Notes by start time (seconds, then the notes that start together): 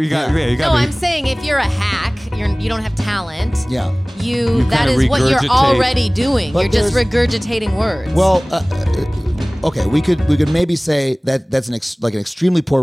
0.29 G#1 D#4 F#4 B4, kick, closed hi-hat
0.56 closed hi-hat
0.70 B1, muted hollow-body jazz guitar stroke, kick, snare
0.83 G#2, muted hollow-body jazz guitar stroke, snare, closed hi-hat
0.97 muted hollow-body jazz guitar stroke
1.10 muted fingered electric bass stroke, closed hi-hat
1.24 G#2 D#4 F#4 B4, kick
1.37 D#4 F#4 B4, closed hi-hat
1.51 muted hollow-body jazz guitar stroke
1.64 F#2 D#4 F#4 C#5, kick, snare, closed hi-hat
1.78 muted hollow-body jazz guitar stroke
1.91 muted hollow-body jazz guitar stroke, snare, closed hi-hat
2.05 G#2, muted hollow-body jazz guitar stroke, kick
2.18 snare, closed hi-hat
2.31 G1 D#4 F#4 B4
2.45 G#1 D#4 F#4 B4, kick, closed hi-hat
2.72 closed hi-hat
2.85 G#1, muted hollow-body jazz guitar stroke, snare
2.99 G#2, muted hollow-body jazz guitar stroke, snare, closed hi-hat
3.12 muted hollow-body jazz guitar stroke
3.26 muted fingered electric bass stroke, closed hi-hat
3.39 G#2 D#4 F#4 B4, kick
3.52 D#4 F#4 B4, kick, closed hi-hat
3.65 muted hollow-body jazz guitar stroke
3.79 F#2 D#4 F#4 C#5, snare, closed hi-hat
3.92 muted hollow-body jazz guitar stroke
4.06 muted hollow-body jazz guitar stroke, snare
4.20 G#2, muted hollow-body jazz guitar stroke, high tom
4.33 mid tom
4.47 G1 D#4 F#4 B4, floor tom
4.59 G#1 D#4 F#4 B4, kick, crash
4.87 closed hi-hat, muted conga
5.00 G#1, muted hollow-body jazz guitar stroke, kick, snare
5.12 G#2, muted hollow-body jazz guitar stroke, snare, closed hi-hat, high conga
5.28 muted hollow-body jazz guitar stroke
5.40 muted fingered electric bass stroke, open hi-hat, muted conga
5.53 G#2 D#4 F#4 B4, kick
5.66 D#4 F#4 B4, closed hi-hat, muted conga, low conga
5.81 muted hollow-body jazz guitar stroke
5.93 F#2 D#4 F#4 C#5, kick, snare, closed hi-hat, muted conga
6.07 muted hollow-body jazz guitar stroke
6.19 muted hollow-body jazz guitar stroke, snare, closed hi-hat, high conga
6.34 G#2, muted hollow-body jazz guitar stroke, kick
6.47 snare, open hi-hat, high conga
6.60 G1 D#4 F#4 B4
6.74 G#1 D#4 F#4 B4, kick, closed hi-hat
7.00 closed hi-hat, muted conga
7.14 D#2, muted hollow-body jazz guitar stroke, snare
7.26 G#2, muted hollow-body jazz guitar stroke, snare, closed hi-hat, high conga
7.41 muted hollow-body jazz guitar stroke
7.53 muted fingered electric bass stroke, open hi-hat, muted conga
7.66 G#2 D#4 F#4 B4, kick
7.79 D#4 F#4 B4, kick, closed hi-hat, low conga
7.94 muted hollow-body jazz guitar stroke
8.06 D#2 D#4 F#4 C#5, snare, closed hi-hat, muted conga
8.19 muted hollow-body jazz guitar stroke
8.31 muted hollow-body jazz guitar stroke, snare, closed hi-hat, high conga
8.46 muted hollow-body jazz guitar stroke
8.60 F#2, snare, open hi-hat, high conga
8.72 G1 D#4 F#4 B4
8.86 G#1 D#4 F#4 B4, kick, closed hi-hat
9.13 closed hi-hat, muted conga
9.26 G#1, muted hollow-body jazz guitar stroke, kick, snare
9.38 G#2, muted hollow-body jazz guitar stroke, snare, closed hi-hat, high conga
9.53 muted hollow-body jazz guitar stroke
9.65 muted fingered electric bass stroke, open hi-hat, muted conga
9.79 G#2 D#4 F#4 B4, kick
9.91 D#4 F#4 B4, closed hi-hat, low conga
10.06 muted hollow-body jazz guitar stroke
10.18 F#2 D#4 F#4 C#5, kick, snare, closed hi-hat, muted conga
10.33 muted hollow-body jazz guitar stroke
10.45 muted hollow-body jazz guitar stroke, snare, closed hi-hat, high conga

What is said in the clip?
You got, Yeah. yeah. you got no. I'm saying if you're a hack, you're you don't have talent. Yeah. You, You that what you're already doing. But you're just regurgitating words. Well, uh, uh, okay, we could we could maybe say that that's an ex- like an extremely poor